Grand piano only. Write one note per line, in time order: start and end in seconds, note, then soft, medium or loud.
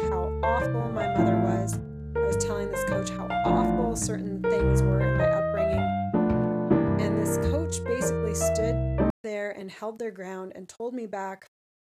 0.00 0.39 A4 medium
0.43 0.60 C5 medium
0.61 0.99 D5 medium
0.96 0.98 E5 medium
1.00 1.17 F5 medium
1.18 1.53 F3 medium
1.18 1.53 A3 medium
1.18 1.53 C4 medium
1.18 1.53 E4 medium
1.18 1.57 F5 medium
2.15 2.67 A#4 medium
2.73 2.89 C5 medium
2.92 3.28 D5 medium
3.30 3.46 F5 loud
3.46 3.81 F3 medium
3.46 3.81 A3 medium
3.46 3.81 B3 medium
3.46 3.81 D4 medium
3.46 3.85 F5 medium
4.44 4.96 A#4 medium
5.00 5.16 C5 medium
5.19 5.56 D#5 medium
5.57 5.73 E5 medium
5.77 6.00 F5 medium
6.13 6.66 F3 medium
6.13 6.66 A3 medium
6.13 6.66 B3 medium
6.13 6.66 D4 medium
6.70 7.41 C2 medium
6.70 7.41 E3 medium
6.70 7.41 G3 medium
6.70 7.41 A#3 medium
6.70 7.42 D4 loud
7.27 7.85 A#4 medium
7.86 8.01 C5 medium
8.02 9.10 A#4 medium
8.02 8.42 D5 medium
8.41 8.99 E5 medium
8.98 9.10 G3 medium
8.98 9.10 A3 medium
8.98 9.10 C4 medium
8.98 9.10 D#4 medium
8.98 9.10 D5 medium